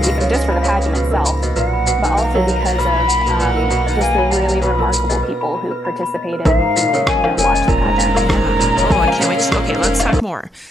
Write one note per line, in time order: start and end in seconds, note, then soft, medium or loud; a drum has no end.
0.00 1.53 C#2 medium
0.00 0.23 B2 medium
0.00 1.55 C#3 medium
0.00 2.63 F3 medium
0.00 0.32 G#3 medium
0.00 1.56 G#3 medium
0.00 5.24 A#3 medium
0.00 0.18 B4 medium
0.00 0.29 F5 medium
0.00 5.24 A#6 medium
0.00 shaker medium
0.18 0.63 C#3 medium
0.18 0.32 D#5 medium
0.18 shaker soft
0.31 1.61 G#3 medium
0.31 0.42 B4 medium
0.31 shaker soft
0.49 0.69 F3 medium
0.49 0.57 B5 medium
0.63 1.00 C#3 medium
0.63 0.73 F5 medium
0.63 shaker medium
0.79 0.92 B4 medium
0.79 shaker soft
0.93 1.15 B2 medium
0.93 1.04 B4 medium
0.93 shaker soft
1.11 1.46 G#2 medium
1.11 1.24 A#4 medium
1.25 1.35 B5 medium
1.25 shaker medium
1.43 1.61 B2 medium
1.43 1.55 D#5 medium
1.43 shaker soft
1.56 5.23 B1 medium
1.56 1.91 A#2 medium
1.56 1.66 B4 medium
1.56 2.19 F#5 medium
1.56 shaker soft
1.73 1.81 B5 medium
1.86 2.07 B2 medium
1.86 5.23 D#4 medium
1.86 2.03 F#5 medium
1.86 shaker medium
2.04 2.47 D#3 medium
2.04 2.17 B4 medium
2.04 shaker soft
2.17 2.84 A#3 medium
2.17 2.27 B4 medium
2.17 2.47 A#5 medium
2.17 shaker soft
2.26 5.23 A#3 medium
2.35 2.53 F#3 medium
2.35 2.47 A#4 medium
2.47 2.83 D#3 medium
2.47 2.64 B4 medium
2.47 2.80 A#5 medium
2.47 shaker medium
2.65 2.78 D#5 medium
2.65 shaker soft
2.78 2.99 B2 medium
2.78 2.88 B4 medium
2.78 3.39 B5 loud
2.78 shaker soft
2.95 3.29 A#2 medium
2.95 3.03 B5 medium
3.08 3.18 F#5 medium
3.08 shaker medium
3.26 3.45 B2 medium
3.26 3.38 B4 medium
3.26 shaker soft
3.39 3.75 A#2 medium
3.39 3.49 B4 medium
3.39 4.03 F#5 medium
3.39 shaker soft
3.56 3.69 A#4 medium
3.70 3.90 B2 medium
3.70 3.80 B5 medium
3.70 shaker medium
3.87 4.30 D#3 medium
3.87 4.00 D#5 medium
3.87 shaker soft
4.00 4.68 A#3 loud
4.00 4.10 B4 medium
4.00 4.32 G#5 medium
4.00 shaker soft
4.18 4.36 F#3 medium
4.18 4.25 B5 medium
4.31 4.67 D#3 medium
4.31 4.47 F#5 loud
4.31 4.62 A#5 medium
4.31 shaker medium
4.49 4.61 B4 medium
4.49 shaker soft
4.62 4.82 B2 medium
4.62 4.72 B4 medium
4.62 5.19 B5 medium
4.62 shaker soft
4.79 5.13 A#2 medium
4.79 4.92 A#4 medium
4.93 5.09 B4 medium
4.93 shaker medium
5.09 6.51 B2 medium
5.09 5.22 D#5 medium
5.09 shaker soft
5.23 5.33 B4 medium
5.41 5.48 B5 medium
5.54 5.70 B5 medium
5.71 5.84 B4 medium
5.85 6.01 B5 medium
6.03 6.15 B5 medium
6.16 6.32 D#5 medium
6.33 6.45 B4 medium
6.44 6.59 A#1 loud
6.44 6.81 G#2 loud
6.44 10.20 A#2 medium
6.44 10.20 F3 medium
6.44 6.56 A#4 medium
6.44 7.09 F5 loud
6.44 10.20 F6 medium
6.44 kick loud
6.44 shaker soft
6.62 6.70 A#5 medium
6.76 6.97 A#2 medium
6.76 6.92 F5 loud
6.76 shaker medium
6.88 10.20 G#3 medium
6.93 7.36 C#3 medium
6.93 7.06 A#4 medium
6.93 shaker soft
7.07 8.89 G#3 loud
7.07 7.17 A#4 medium
7.07 7.36 G#5 medium
7.07 kick loud
7.07 cross-stick loud
7.07 shaker soft
7.24 7.42 F3 loud
7.24 7.36 A#4 medium
7.24 low woodblock medium
7.30 10.20 C#4 medium
7.37 7.63 F1 loud
7.37 7.73 C#3 medium
7.37 7.54 A#4 medium
7.37 7.70 G#5 loud
7.37 shaker medium
7.48 10.20 A#4 medium
7.54 7.67 D#5 loud
7.54 shaker soft
7.67 8.72 F1 medium
7.67 7.88 A#2 medium
7.67 7.77 A#4 medium
7.67 8.29 A#5 loud
7.67 kick loud
7.67 shaker soft
7.85 8.19 G#2 medium
7.85 7.93 A#5 medium
7.98 8.08 F5 loud
7.98 shaker medium
8.14 8.34 A#2 medium
8.14 8.28 A#4 medium
8.14 low woodblock medium
8.14 shaker soft
8.29 8.65 G#2 medium
8.29 8.39 A#4 medium
8.29 8.93 A#5 loud
8.29 kick loud
8.29 cross-stick loud
8.29 shaker soft
8.46 8.59 A#4 medium
8.59 8.80 A#2 loud
8.59 8.70 A#5 medium
8.59 shaker medium
8.76 8.88 F1 medium
8.76 9.20 C#3 medium
8.76 8.90 D#5 medium
8.76 shaker soft
8.90 9.05 A#1 loud
8.90 10.20 G#3 loud
8.90 9.00 A#4 medium
8.90 9.22 G#5 loud
8.90 kick loud
8.90 shaker soft
9.07 9.26 F3 loud
9.07 9.16 A#5 medium
9.07 low woodblock medium
9.20 9.57 C#3 medium
9.20 9.37 F5 loud
9.20 9.50 F5 medium
9.20 shaker medium
9.38 9.51 A#4 medium
9.38 shaker soft
9.52 9.72 A#2 loud
9.52 9.62 A#4 medium
9.52 10.10 F5 medium
9.52 kick loud
9.52 cross-stick loud
9.52 shaker soft
9.68 10.03 G#2 medium
9.68 9.82 A#4 medium
9.83 10.08 F1 loud
9.83 9.99 A#4 medium
9.83 shaker medium
9.99 10.18 A#2 medium
9.99 10.13 D#5 medium
9.99 low woodblock medium
9.99 shaker soft
10.09 10.20 G#2 medium
10.09 kick loud
10.09 low woodblock medium
10.14 10.20 A#4 medium
10.14 shaker soft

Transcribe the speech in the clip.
just for the pageant itself but also because of um, just the really remarkable people who participated and who you know watched the pageant. Yeah. Oh, I can't wait. To, okay, let's talk more.